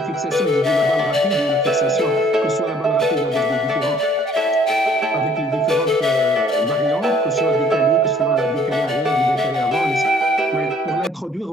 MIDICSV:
0, 0, Header, 1, 3, 480
1, 0, Start_track
1, 0, Tempo, 670391
1, 228, Time_signature, 2, 2, 24, 8
1, 7926, End_track
2, 0, Start_track
2, 0, Title_t, "Charango"
2, 0, Program_c, 0, 24
2, 0, Note_on_c, 0, 64, 66
2, 0, Note_on_c, 0, 71, 62
2, 0, Note_on_c, 0, 76, 64
2, 0, Note_on_c, 0, 79, 65
2, 89, Note_off_c, 0, 79, 0
2, 95, Note_off_c, 0, 71, 0
2, 98, Note_on_c, 0, 79, 56
2, 101, Note_off_c, 0, 64, 0
2, 103, Note_on_c, 0, 71, 48
2, 104, Note_off_c, 0, 76, 0
2, 109, Note_on_c, 0, 64, 48
2, 219, Note_off_c, 0, 71, 0
2, 222, Note_on_c, 0, 69, 72
2, 222, Note_on_c, 0, 74, 67
2, 223, Note_off_c, 0, 79, 0
2, 229, Note_off_c, 0, 64, 0
2, 230, Note_on_c, 0, 78, 85
2, 461, Note_off_c, 0, 69, 0
2, 466, Note_off_c, 0, 74, 0
2, 470, Note_off_c, 0, 78, 0
2, 470, Note_on_c, 0, 69, 64
2, 475, Note_on_c, 0, 74, 72
2, 479, Note_on_c, 0, 78, 78
2, 582, Note_off_c, 0, 78, 0
2, 590, Note_off_c, 0, 69, 0
2, 591, Note_on_c, 0, 78, 61
2, 593, Note_off_c, 0, 74, 0
2, 603, Note_on_c, 0, 74, 51
2, 701, Note_off_c, 0, 74, 0
2, 702, Note_off_c, 0, 78, 0
2, 704, Note_on_c, 0, 69, 84
2, 710, Note_on_c, 0, 74, 93
2, 710, Note_on_c, 0, 78, 90
2, 940, Note_off_c, 0, 69, 0
2, 945, Note_off_c, 0, 74, 0
2, 949, Note_on_c, 0, 69, 58
2, 951, Note_off_c, 0, 78, 0
2, 954, Note_on_c, 0, 74, 57
2, 959, Note_on_c, 0, 78, 62
2, 1060, Note_off_c, 0, 78, 0
2, 1069, Note_on_c, 0, 78, 59
2, 1071, Note_off_c, 0, 69, 0
2, 1073, Note_off_c, 0, 74, 0
2, 1080, Note_on_c, 0, 74, 46
2, 1189, Note_on_c, 0, 73, 82
2, 1191, Note_off_c, 0, 78, 0
2, 1192, Note_on_c, 0, 79, 86
2, 1193, Note_off_c, 0, 74, 0
2, 1194, Note_on_c, 0, 64, 83
2, 1196, Note_on_c, 0, 69, 84
2, 1196, Note_on_c, 0, 76, 91
2, 1421, Note_off_c, 0, 79, 0
2, 1428, Note_off_c, 0, 64, 0
2, 1429, Note_on_c, 0, 79, 68
2, 1430, Note_off_c, 0, 69, 0
2, 1431, Note_off_c, 0, 73, 0
2, 1435, Note_off_c, 0, 76, 0
2, 1437, Note_on_c, 0, 64, 79
2, 1439, Note_on_c, 0, 69, 75
2, 1443, Note_on_c, 0, 76, 72
2, 1539, Note_off_c, 0, 76, 0
2, 1547, Note_off_c, 0, 69, 0
2, 1547, Note_on_c, 0, 76, 61
2, 1551, Note_off_c, 0, 64, 0
2, 1551, Note_off_c, 0, 79, 0
2, 1555, Note_on_c, 0, 69, 57
2, 1559, Note_on_c, 0, 64, 53
2, 1665, Note_off_c, 0, 69, 0
2, 1666, Note_off_c, 0, 64, 0
2, 1666, Note_off_c, 0, 76, 0
2, 1670, Note_on_c, 0, 73, 91
2, 1673, Note_on_c, 0, 79, 97
2, 1674, Note_on_c, 0, 69, 88
2, 1675, Note_on_c, 0, 64, 91
2, 1675, Note_on_c, 0, 76, 88
2, 1902, Note_off_c, 0, 79, 0
2, 1907, Note_off_c, 0, 64, 0
2, 1910, Note_off_c, 0, 69, 0
2, 1910, Note_on_c, 0, 79, 62
2, 1912, Note_off_c, 0, 73, 0
2, 1914, Note_off_c, 0, 76, 0
2, 1916, Note_on_c, 0, 64, 66
2, 1919, Note_on_c, 0, 69, 59
2, 1922, Note_on_c, 0, 76, 64
2, 2024, Note_off_c, 0, 76, 0
2, 2030, Note_off_c, 0, 69, 0
2, 2032, Note_off_c, 0, 79, 0
2, 2033, Note_on_c, 0, 76, 59
2, 2035, Note_off_c, 0, 64, 0
2, 2039, Note_on_c, 0, 69, 50
2, 2043, Note_on_c, 0, 64, 51
2, 2149, Note_off_c, 0, 69, 0
2, 2154, Note_off_c, 0, 76, 0
2, 2155, Note_off_c, 0, 64, 0
2, 2158, Note_on_c, 0, 69, 76
2, 2162, Note_on_c, 0, 74, 80
2, 2165, Note_on_c, 0, 78, 89
2, 2388, Note_off_c, 0, 69, 0
2, 2394, Note_off_c, 0, 74, 0
2, 2397, Note_on_c, 0, 69, 77
2, 2400, Note_off_c, 0, 78, 0
2, 2404, Note_on_c, 0, 74, 77
2, 2410, Note_on_c, 0, 78, 87
2, 2512, Note_off_c, 0, 78, 0
2, 2516, Note_off_c, 0, 69, 0
2, 2519, Note_off_c, 0, 74, 0
2, 2521, Note_on_c, 0, 78, 69
2, 2528, Note_on_c, 0, 74, 52
2, 2636, Note_off_c, 0, 74, 0
2, 2638, Note_off_c, 0, 78, 0
2, 2639, Note_on_c, 0, 69, 86
2, 2645, Note_on_c, 0, 74, 93
2, 2646, Note_on_c, 0, 78, 90
2, 2871, Note_off_c, 0, 69, 0
2, 2873, Note_off_c, 0, 74, 0
2, 2878, Note_off_c, 0, 78, 0
2, 2879, Note_on_c, 0, 69, 53
2, 2882, Note_on_c, 0, 74, 65
2, 2886, Note_on_c, 0, 78, 72
2, 2990, Note_off_c, 0, 78, 0
2, 2997, Note_off_c, 0, 69, 0
2, 2998, Note_off_c, 0, 74, 0
2, 2998, Note_on_c, 0, 78, 56
2, 3008, Note_on_c, 0, 74, 53
2, 3117, Note_off_c, 0, 78, 0
2, 3119, Note_on_c, 0, 73, 74
2, 3121, Note_off_c, 0, 74, 0
2, 3123, Note_on_c, 0, 79, 88
2, 3125, Note_on_c, 0, 64, 80
2, 3127, Note_on_c, 0, 69, 76
2, 3127, Note_on_c, 0, 76, 77
2, 3345, Note_off_c, 0, 79, 0
2, 3352, Note_off_c, 0, 64, 0
2, 3353, Note_off_c, 0, 69, 0
2, 3353, Note_on_c, 0, 79, 59
2, 3357, Note_off_c, 0, 73, 0
2, 3358, Note_off_c, 0, 76, 0
2, 3360, Note_on_c, 0, 64, 66
2, 3362, Note_on_c, 0, 69, 70
2, 3366, Note_on_c, 0, 76, 81
2, 3470, Note_off_c, 0, 76, 0
2, 3474, Note_off_c, 0, 69, 0
2, 3474, Note_off_c, 0, 79, 0
2, 3478, Note_off_c, 0, 64, 0
2, 3478, Note_on_c, 0, 76, 60
2, 3482, Note_on_c, 0, 69, 55
2, 3486, Note_on_c, 0, 64, 51
2, 3587, Note_off_c, 0, 64, 0
2, 3590, Note_off_c, 0, 69, 0
2, 3590, Note_off_c, 0, 76, 0
2, 3592, Note_on_c, 0, 73, 77
2, 3595, Note_on_c, 0, 64, 85
2, 3596, Note_on_c, 0, 79, 79
2, 3599, Note_on_c, 0, 69, 92
2, 3599, Note_on_c, 0, 76, 85
2, 3823, Note_off_c, 0, 79, 0
2, 3828, Note_off_c, 0, 64, 0
2, 3830, Note_off_c, 0, 69, 0
2, 3832, Note_on_c, 0, 79, 54
2, 3833, Note_off_c, 0, 73, 0
2, 3834, Note_off_c, 0, 76, 0
2, 3836, Note_on_c, 0, 64, 60
2, 3839, Note_on_c, 0, 69, 59
2, 3843, Note_on_c, 0, 76, 64
2, 3942, Note_off_c, 0, 76, 0
2, 3947, Note_off_c, 0, 69, 0
2, 3949, Note_off_c, 0, 64, 0
2, 3951, Note_on_c, 0, 76, 53
2, 3953, Note_off_c, 0, 79, 0
2, 3956, Note_on_c, 0, 69, 52
2, 3958, Note_on_c, 0, 64, 47
2, 4066, Note_off_c, 0, 69, 0
2, 4073, Note_off_c, 0, 76, 0
2, 4074, Note_on_c, 0, 69, 73
2, 4076, Note_off_c, 0, 64, 0
2, 4079, Note_on_c, 0, 74, 77
2, 4082, Note_on_c, 0, 78, 70
2, 4306, Note_off_c, 0, 69, 0
2, 4312, Note_off_c, 0, 74, 0
2, 4315, Note_on_c, 0, 69, 67
2, 4318, Note_off_c, 0, 78, 0
2, 4321, Note_on_c, 0, 74, 69
2, 4328, Note_on_c, 0, 78, 76
2, 4420, Note_off_c, 0, 78, 0
2, 4428, Note_on_c, 0, 78, 54
2, 4432, Note_off_c, 0, 74, 0
2, 4435, Note_off_c, 0, 69, 0
2, 4441, Note_on_c, 0, 74, 51
2, 4546, Note_off_c, 0, 74, 0
2, 4549, Note_off_c, 0, 78, 0
2, 4549, Note_on_c, 0, 69, 85
2, 4554, Note_on_c, 0, 74, 86
2, 4557, Note_on_c, 0, 78, 89
2, 4782, Note_off_c, 0, 69, 0
2, 4787, Note_off_c, 0, 74, 0
2, 4791, Note_on_c, 0, 69, 60
2, 4794, Note_off_c, 0, 78, 0
2, 4796, Note_on_c, 0, 74, 61
2, 4802, Note_on_c, 0, 78, 65
2, 4901, Note_off_c, 0, 78, 0
2, 4910, Note_on_c, 0, 78, 50
2, 4913, Note_off_c, 0, 69, 0
2, 4915, Note_off_c, 0, 74, 0
2, 4924, Note_on_c, 0, 74, 49
2, 5029, Note_on_c, 0, 73, 79
2, 5032, Note_off_c, 0, 78, 0
2, 5034, Note_off_c, 0, 74, 0
2, 5035, Note_on_c, 0, 64, 73
2, 5036, Note_on_c, 0, 79, 80
2, 5037, Note_on_c, 0, 69, 76
2, 5040, Note_on_c, 0, 76, 80
2, 5267, Note_off_c, 0, 79, 0
2, 5269, Note_off_c, 0, 64, 0
2, 5270, Note_off_c, 0, 69, 0
2, 5271, Note_off_c, 0, 73, 0
2, 5272, Note_off_c, 0, 76, 0
2, 5275, Note_on_c, 0, 79, 70
2, 5278, Note_on_c, 0, 64, 62
2, 5279, Note_on_c, 0, 69, 84
2, 5281, Note_on_c, 0, 76, 76
2, 5383, Note_off_c, 0, 76, 0
2, 5389, Note_off_c, 0, 69, 0
2, 5391, Note_on_c, 0, 76, 63
2, 5392, Note_off_c, 0, 64, 0
2, 5394, Note_off_c, 0, 79, 0
2, 5398, Note_on_c, 0, 69, 60
2, 5401, Note_on_c, 0, 64, 54
2, 5512, Note_off_c, 0, 76, 0
2, 5513, Note_off_c, 0, 64, 0
2, 5515, Note_on_c, 0, 73, 88
2, 5516, Note_off_c, 0, 69, 0
2, 5520, Note_on_c, 0, 79, 74
2, 5522, Note_on_c, 0, 64, 83
2, 5524, Note_on_c, 0, 69, 81
2, 5526, Note_on_c, 0, 76, 91
2, 5747, Note_off_c, 0, 79, 0
2, 5749, Note_off_c, 0, 64, 0
2, 5754, Note_off_c, 0, 69, 0
2, 5754, Note_off_c, 0, 73, 0
2, 5755, Note_on_c, 0, 79, 58
2, 5758, Note_off_c, 0, 76, 0
2, 5758, Note_on_c, 0, 64, 63
2, 5762, Note_on_c, 0, 69, 62
2, 5766, Note_on_c, 0, 76, 74
2, 5864, Note_off_c, 0, 76, 0
2, 5872, Note_on_c, 0, 76, 58
2, 5873, Note_off_c, 0, 69, 0
2, 5874, Note_off_c, 0, 79, 0
2, 5875, Note_off_c, 0, 64, 0
2, 5881, Note_on_c, 0, 69, 52
2, 5884, Note_on_c, 0, 64, 54
2, 5986, Note_off_c, 0, 69, 0
2, 5993, Note_off_c, 0, 76, 0
2, 5995, Note_on_c, 0, 69, 76
2, 5998, Note_off_c, 0, 64, 0
2, 5998, Note_on_c, 0, 74, 79
2, 6003, Note_on_c, 0, 78, 85
2, 6228, Note_off_c, 0, 69, 0
2, 6233, Note_off_c, 0, 74, 0
2, 6236, Note_off_c, 0, 78, 0
2, 6237, Note_on_c, 0, 69, 78
2, 6241, Note_on_c, 0, 74, 73
2, 6245, Note_on_c, 0, 78, 81
2, 6347, Note_off_c, 0, 78, 0
2, 6355, Note_off_c, 0, 69, 0
2, 6356, Note_on_c, 0, 78, 64
2, 6357, Note_off_c, 0, 74, 0
2, 6366, Note_on_c, 0, 74, 56
2, 6473, Note_off_c, 0, 74, 0
2, 6474, Note_off_c, 0, 78, 0
2, 6479, Note_on_c, 0, 69, 89
2, 6482, Note_on_c, 0, 74, 84
2, 6482, Note_on_c, 0, 78, 96
2, 6707, Note_off_c, 0, 69, 0
2, 6714, Note_off_c, 0, 74, 0
2, 6715, Note_on_c, 0, 69, 63
2, 6717, Note_off_c, 0, 78, 0
2, 6723, Note_on_c, 0, 74, 59
2, 6725, Note_on_c, 0, 78, 67
2, 6824, Note_off_c, 0, 78, 0
2, 6832, Note_on_c, 0, 78, 59
2, 6833, Note_off_c, 0, 69, 0
2, 6835, Note_off_c, 0, 74, 0
2, 6843, Note_on_c, 0, 74, 47
2, 6952, Note_off_c, 0, 74, 0
2, 6952, Note_off_c, 0, 78, 0
2, 6953, Note_on_c, 0, 64, 80
2, 6953, Note_on_c, 0, 67, 73
2, 6953, Note_on_c, 0, 76, 82
2, 6955, Note_on_c, 0, 71, 76
2, 6959, Note_on_c, 0, 79, 83
2, 7183, Note_off_c, 0, 76, 0
2, 7187, Note_off_c, 0, 64, 0
2, 7192, Note_off_c, 0, 67, 0
2, 7192, Note_off_c, 0, 71, 0
2, 7192, Note_off_c, 0, 79, 0
2, 7192, Note_on_c, 0, 76, 68
2, 7195, Note_on_c, 0, 64, 75
2, 7200, Note_on_c, 0, 71, 69
2, 7200, Note_on_c, 0, 79, 71
2, 7298, Note_off_c, 0, 79, 0
2, 7305, Note_off_c, 0, 71, 0
2, 7306, Note_on_c, 0, 79, 62
2, 7310, Note_off_c, 0, 64, 0
2, 7311, Note_off_c, 0, 76, 0
2, 7314, Note_on_c, 0, 71, 60
2, 7318, Note_on_c, 0, 64, 48
2, 7423, Note_off_c, 0, 64, 0
2, 7426, Note_off_c, 0, 71, 0
2, 7428, Note_off_c, 0, 79, 0
2, 7429, Note_on_c, 0, 67, 78
2, 7429, Note_on_c, 0, 76, 90
2, 7432, Note_on_c, 0, 64, 74
2, 7435, Note_on_c, 0, 71, 89
2, 7437, Note_on_c, 0, 79, 93
2, 7653, Note_off_c, 0, 76, 0
2, 7658, Note_off_c, 0, 64, 0
2, 7660, Note_off_c, 0, 71, 0
2, 7661, Note_on_c, 0, 76, 60
2, 7667, Note_off_c, 0, 79, 0
2, 7667, Note_on_c, 0, 64, 65
2, 7668, Note_on_c, 0, 71, 68
2, 7669, Note_off_c, 0, 67, 0
2, 7675, Note_on_c, 0, 79, 66
2, 7782, Note_off_c, 0, 79, 0
2, 7785, Note_off_c, 0, 71, 0
2, 7785, Note_off_c, 0, 76, 0
2, 7788, Note_off_c, 0, 64, 0
2, 7790, Note_on_c, 0, 79, 62
2, 7793, Note_on_c, 0, 71, 55
2, 7798, Note_on_c, 0, 64, 45
2, 7900, Note_off_c, 0, 71, 0
2, 7903, Note_on_c, 0, 69, 73
2, 7906, Note_off_c, 0, 79, 0
2, 7913, Note_off_c, 0, 64, 0
2, 7926, Note_off_c, 0, 69, 0
2, 7926, End_track
3, 0, Start_track
3, 0, Title_t, "Pan flute"
3, 0, Program_c, 1, 75
3, 228, Note_on_c, 1, 71, 104
3, 333, Note_on_c, 1, 69, 106
3, 343, Note_off_c, 1, 71, 0
3, 454, Note_on_c, 1, 76, 127
3, 465, Note_off_c, 1, 69, 0
3, 809, Note_on_c, 1, 74, 108
3, 820, Note_off_c, 1, 76, 0
3, 927, Note_off_c, 1, 74, 0
3, 931, Note_on_c, 1, 74, 96
3, 1165, Note_off_c, 1, 74, 0
3, 1173, Note_on_c, 1, 71, 102
3, 1406, Note_off_c, 1, 71, 0
3, 1415, Note_on_c, 1, 69, 82
3, 1876, Note_off_c, 1, 69, 0
3, 2151, Note_on_c, 1, 71, 97
3, 2262, Note_off_c, 1, 71, 0
3, 2267, Note_on_c, 1, 69, 84
3, 2310, Note_off_c, 1, 69, 0
3, 2381, Note_on_c, 1, 76, 108
3, 2723, Note_off_c, 1, 76, 0
3, 2730, Note_on_c, 1, 74, 94
3, 2842, Note_off_c, 1, 74, 0
3, 2846, Note_on_c, 1, 74, 100
3, 3037, Note_off_c, 1, 74, 0
3, 3055, Note_on_c, 1, 79, 66
3, 3097, Note_on_c, 1, 76, 107
3, 3108, Note_off_c, 1, 79, 0
3, 3334, Note_off_c, 1, 76, 0
3, 3339, Note_on_c, 1, 79, 114
3, 3798, Note_off_c, 1, 79, 0
3, 4072, Note_on_c, 1, 71, 107
3, 4200, Note_on_c, 1, 69, 101
3, 4211, Note_off_c, 1, 71, 0
3, 4309, Note_on_c, 1, 76, 117
3, 4320, Note_off_c, 1, 69, 0
3, 4641, Note_off_c, 1, 76, 0
3, 4641, Note_on_c, 1, 76, 68
3, 4655, Note_on_c, 1, 74, 102
3, 4666, Note_off_c, 1, 76, 0
3, 4767, Note_off_c, 1, 74, 0
3, 4772, Note_on_c, 1, 74, 91
3, 5025, Note_on_c, 1, 71, 101
3, 5036, Note_off_c, 1, 74, 0
3, 5269, Note_off_c, 1, 71, 0
3, 5273, Note_on_c, 1, 69, 82
3, 5724, Note_off_c, 1, 69, 0
3, 5992, Note_on_c, 1, 71, 84
3, 6127, Note_on_c, 1, 69, 85
3, 6138, Note_off_c, 1, 71, 0
3, 6238, Note_on_c, 1, 76, 92
3, 6249, Note_off_c, 1, 69, 0
3, 6352, Note_off_c, 1, 76, 0
3, 6357, Note_on_c, 1, 74, 89
3, 6466, Note_off_c, 1, 74, 0
3, 6478, Note_on_c, 1, 78, 106
3, 6709, Note_on_c, 1, 76, 97
3, 6719, Note_off_c, 1, 78, 0
3, 6822, Note_off_c, 1, 76, 0
3, 6827, Note_on_c, 1, 78, 97
3, 6960, Note_on_c, 1, 79, 118
3, 6970, Note_off_c, 1, 78, 0
3, 7674, Note_off_c, 1, 79, 0
3, 7926, End_track
0, 0, End_of_file